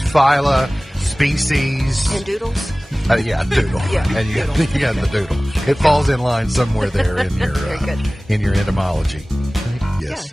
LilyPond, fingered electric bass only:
\new Staff \with { instrumentName = "Fingered electric bass" } { \clef bass \time 4/4 \key gis \minor \tempo 4 = 120 r8. b,,16 r16 gis,,16 r16 fis,,16 r8 b,,8 r8 g,,8 | gis,,16 r8 fis,,16 r16 fis,,16 r16 gis,,16 b,,16 r16 gis,,16 b,,16 gis,,16 b,,16 r16 gis,,16 | b,,16 r8 gis,,16 r16 fis,,16 r16 b,,16 r8 cis,8 r8 fis,,8~ | fis,,16 r8 b,,16 r16 gis,,16 r16 fis,,16 r8 b,,8 r8 cis,8~ |
cis,16 r8 cis,16 r16 b,,16 r16 gis,,16 r8 cis,8 r8 fis,,8 | }